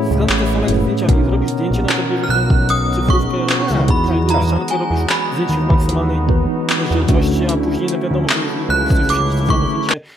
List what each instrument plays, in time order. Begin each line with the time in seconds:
Already playing: tine electric piano A2 A3 C#4 G#4 C#5, brass ensemble C#3 E3 B3 E4, synth bell B5
0.11 analog synth bass C#2
0.28 analog synth bass A1, clap, closed hi-hat
0.67 analog synth bass F#1, tine electric piano A2 A3 C#4 G#4 B4, closed hi-hat
1.07 analog synth bass B1, tine electric piano B2 B3 C#4 D#4 A#4, brass ensemble D#3 C#4 F#4 A#4, kick, closed hi-hat
1.48 closed hi-hat
1.71 analog synth bass A#1
1.88 clap, closed hi-hat
2.24 synth bell F6
2.29 analog synth bass B1, synth bell F#6
2.50 kick
2.69 synth bell D#6, closed hi-hat
3.07 tine electric piano B2 B3 C#4 D#4 G#4, synth bell C#6, kick
3.48 clap, closed hi-hat
3.71 analog synth bass C#2
3.87 analog synth bass E2, tine electric piano E3 B3 D#4 F#4 G#4, brass ensemble F#3 G#3 B3 D#4, synth bell B5, kick, closed hi-hat
4.29 synth bell A#5, closed hi-hat
4.68 synth bell G#5, closed hi-hat
4.90 analog synth bass E2
5.08 synth bell B5, clap, closed hi-hat
5.49 analog synth bass D#2
5.70 kick
5.89 closed hi-hat
6.27 tine electric piano E3 B3 D#4 F#4 B4, kick
6.69 clap, closed hi-hat
6.91 analog synth bass E2
7.07 analog synth bass D2, tine electric piano D3 A3 C#4 E4 F#4, brass ensemble E3 F#3 A3 C#4 E4, kick, closed hi-hat
7.49 closed hi-hat
7.88 closed hi-hat
8.11 analog synth bass D2
8.29 clap, closed hi-hat
8.69 analog synth bass C#2, brass ensemble C#4, synth bell F#6
8.90 kick
9.09 synth bell D6, closed hi-hat
9.47 tine electric piano D3 A3 C#4 E4 G#4, synth bell C#6, kick
9.89 clap, closed hi-hat